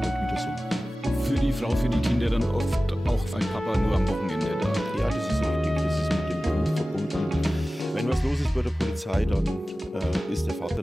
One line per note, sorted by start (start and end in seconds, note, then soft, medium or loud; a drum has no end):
0.00 0.34 B1 medium
0.00 0.84 B2 medium
0.00 0.85 A3 medium
0.00 2.37 A3 medium
0.00 0.85 D4 medium
0.00 2.37 D4 medium
0.00 0.19 D#4 medium
0.00 0.85 E4 medium
0.00 2.37 E4 medium
0.00 0.86 C#5 medium
0.00 2.37 C#5 medium
0.00 0.87 F#5 loud
0.00 closed hi-hat medium
0.36 0.53 D4 medium
0.36 closed hi-hat medium
0.57 closed hi-hat medium
0.71 snare loud
0.71 closed hi-hat loud
1.04 1.24 B1 medium
1.04 1.63 B2 medium
1.04 1.63 A3 medium
1.04 1.21 C#4 medium
1.04 1.64 D4 medium
1.04 1.64 E4 medium
1.04 1.64 C#5 loud
1.04 closed hi-hat medium
1.26 1.38 B2 loud
1.26 closed hi-hat soft
1.36 1.55 C#4 medium
1.36 kick medium
1.36 closed hi-hat loud
1.58 closed hi-hat soft
1.70 2.30 B2 medium
1.70 2.31 A3 medium
1.70 2.31 D4 medium
1.70 2.31 E4 medium
1.70 2.32 C#5 loud
1.70 muted clean electric guitar stroke soft
1.70 muted fingered electric bass stroke soft
1.70 kick medium
1.70 closed hi-hat medium
1.92 2.24 C#2 medium
1.92 2.04 D4 medium
1.92 snare soft
1.92 closed hi-hat medium
2.04 2.22 D#4 medium
2.04 snare loud
2.04 closed hi-hat loud
2.26 kick loud
2.26 closed hi-hat soft
2.40 3.58 F#1 loud
2.40 5.40 A2 medium
2.40 3.55 F#3 medium
2.40 8.09 A3 medium
2.40 5.40 B3 medium
2.40 3.55 E4 medium
2.40 5.40 E4 medium
2.40 3.55 G#4 medium
2.40 3.55 A4 medium
2.40 3.56 B4 medium
2.40 muted clean electric guitar stroke soft
2.40 closed hi-hat medium
2.60 2.71 C#4 medium
2.60 closed hi-hat medium
2.73 2.89 E4 medium
2.73 kick loud
2.73 closed hi-hat medium
3.06 3.23 D#4 medium
3.06 kick medium
3.06 closed hi-hat medium
3.28 closed hi-hat soft
3.41 4.12 A4 loud
3.41 snare loud
3.41 closed hi-hat loud
3.74 3.93 B1 medium
3.74 4.33 F#3 medium
3.74 3.91 C#4 medium
3.74 4.33 E4 medium
3.74 4.34 A4 medium
3.74 3.84 B4 medium
3.74 4.34 G#5 medium
3.74 kick medium
3.74 closed hi-hat medium
3.84 4.38 C#5 medium
3.94 4.07 F#2 loud
3.94 kick loud
3.94 closed hi-hat soft
4.07 4.25 C#4 medium
4.07 4.31 B4 medium
4.07 closed hi-hat medium
4.29 4.66 A4 loud
4.29 closed hi-hat soft
4.41 5.30 F#3 medium
4.41 5.30 E4 medium
4.41 5.30 G#4 medium
4.41 5.31 A4 medium
4.41 5.31 B4 medium
4.41 muted clean electric guitar stroke soft
4.41 muted fingered electric bass stroke soft
4.41 closed hi-hat medium
4.62 4.75 G#2 medium
4.62 4.73 D#4 medium
4.62 4.79 C#5 loud
4.62 snare soft
4.62 closed hi-hat soft
4.74 4.99 B4 loud
4.74 muted clean electric guitar stroke soft
4.74 muted fingered electric bass stroke medium
4.74 snare loud
4.74 closed hi-hat medium
4.97 5.09 G#1 medium
4.97 5.12 C#5 loud
4.97 closed hi-hat soft
5.10 5.26 C#4 medium
5.10 7.46 D#5 loud
5.10 closed hi-hat medium
5.30 5.43 C#2 medium
5.30 5.41 A3 medium
5.30 closed hi-hat medium
5.43 6.28 D#2 loud
5.43 8.10 C#3 medium
5.43 6.31 D#3 loud
5.43 8.10 F#3 medium
5.43 6.31 C#4 medium
5.43 5.59 D#4 medium
5.43 6.31 F4 medium
5.43 6.32 F#4 medium
5.43 6.32 G#4 loud
5.43 8.10 F5 medium
5.43 closed hi-hat medium
5.64 closed hi-hat soft
5.76 5.93 C#4 medium
5.76 closed hi-hat medium
5.97 closed hi-hat soft
6.11 snare loud
6.11 closed hi-hat medium
6.31 closed hi-hat soft
6.44 6.63 D#2 medium
6.44 7.03 D#3 medium
6.44 6.60 A#3 medium
6.44 7.03 C#4 medium
6.44 7.04 F4 medium
6.44 7.04 F#4 medium
6.44 7.04 G#4 loud
6.44 closed hi-hat medium
6.66 6.78 D#3 loud
6.66 closed hi-hat medium
6.76 6.94 A#3 medium
6.76 closed hi-hat loud
6.98 closed hi-hat soft
7.10 7.71 D#3 medium
7.10 7.71 C#4 medium
7.10 7.71 F4 medium
7.10 7.71 F#4 medium
7.10 muted clean electric guitar stroke soft
7.10 muted fingered electric bass stroke medium
7.10 snare soft
7.10 closed hi-hat medium
7.15 7.72 G#4 medium
7.31 7.63 D#2 loud
7.31 7.42 C#4 medium
7.31 snare soft
7.31 closed hi-hat soft
7.44 7.61 D#4 medium
7.44 snare loud
7.44 closed hi-hat loud
7.67 closed hi-hat soft
7.80 8.09 D#3 medium
7.80 8.09 C#4 medium
7.80 8.09 F4 medium
7.80 8.09 F#4 medium
7.80 8.10 A#4 medium
7.80 muted clean electric guitar stroke soft
7.80 open hi-hat medium
7.98 8.09 C#4 medium
7.98 closed hi-hat medium
8.12 8.96 D#2 loud
8.12 8.28 F#4 medium
8.12 kick loud
8.12 closed hi-hat medium
8.12 crash medium
8.45 8.62 D#4 medium
8.45 kick medium
8.45 closed hi-hat medium
8.67 closed hi-hat soft
8.81 9.27 A#4 medium
8.81 snare loud
8.81 closed hi-hat medium
9.13 9.32 D#2 medium
9.13 9.62 F#3 medium
9.13 9.62 G#3 soft
9.13 9.30 C#4 medium
9.13 9.62 C#4 soft
9.13 9.62 F4 medium
9.13 kick medium
9.13 closed hi-hat medium
9.27 9.47 G#4 medium
9.33 9.46 D#3 medium
9.33 kick medium
9.33 closed hi-hat soft
9.46 9.64 C#4 medium
9.46 9.95 F#4 medium
9.46 closed hi-hat medium
9.68 closed hi-hat soft
9.79 muted clean electric guitar stroke soft
9.79 muted fingered electric bass stroke soft
9.79 closed hi-hat medium
9.95 10.17 A#4 medium
10.01 10.14 D#2 medium
10.01 10.13 D#4 medium
10.01 snare soft
10.01 closed hi-hat soft
10.13 muted fingered electric bass stroke soft
10.13 muted clean electric guitar stroke soft
10.13 snare loud
10.13 closed hi-hat medium
10.18 10.62 G#4 medium
10.36 10.48 D#2 medium
10.36 closed hi-hat soft
10.50 10.66 C#4 medium
10.50 closed hi-hat medium
10.62 10.77 B4 medium
10.69 10.77 F1 medium
10.69 10.77 A#3 medium
10.69 closed hi-hat soft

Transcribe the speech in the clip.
heute wieder so machen. Für die Frau, für die Kinder dann oft auch ein Papa nur am Wochenende da. Ja, das ist richtig. Das ist mit dem Beruf verbunden. Wenn was los ist bei der Polizei, dann äh, ist der Vater